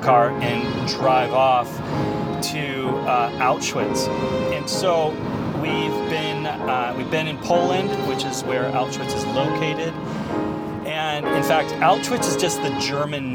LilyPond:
<<
  \new Staff \with { instrumentName = "String section" } { \time 6/8 \key ees \mixolydian \tempo 4. = 64 << { r8 aes'4 aes'4 r8 | f'4. aes'4. | c''4. bes'4 r8 | aes'4. ees'4. |
g'4. aes'4.~ | aes'2 r4 | bes'4 aes'8 aes'4. | } \\ { r8 <c' des'>4 <des' f'>4. | <aes c'>4. <des' f'>4. | <ees' g'>4. <dis' e'>4. | <c' ees'>4. <a c'>4. |
<c' des'>4. <c' des'>4.~ | <c' des'>2 r4 | des'4. des'4. | } >> }
  \new Staff \with { instrumentName = "Upright piano" } { \time 6/8 \key ees \mixolydian <des bes f' aes' c''>4. <bes ees' f' aes' des''>4. | <c' ees' aes'>4. <aes des' ees' f' bes'>4. | <aes c' ees' g' a' bes'>4. <e gis c' bes' dis''>4. | <g aes ees' f' bes' g''>4. <a c' ees' f' c''>4. |
<des aes bes c' f' c''>4. <des bes c' f' aes' c''>4. | <ees' aes' ces'' c''>4. <bes ees' f' aes' ees''>4. | <bes des' ees' g' aes' des''>4. <bes des' ees' aes' c''>4. | }
  \new Staff \with { instrumentName = "Upright piano" } { \clef bass \time 6/8 \key ees \mixolydian <bes,, bes,>4. <ees, ees>4. | <ees, ees>4. <ees, ees>4. | <aes,, aes,>4. <c, c>4. | <aes,, aes,>4. <f,, f,>4. |
<bes,, bes,>2. | <ees, ees>4. <ees, ees>4. | <ees, ees>2. | }
>>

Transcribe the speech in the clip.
car, and drive off to uh, Auschwitz. And so we've been uh, we've been in Poland, which is where Auschwitz is located. And in fact, Auschwitz is just the German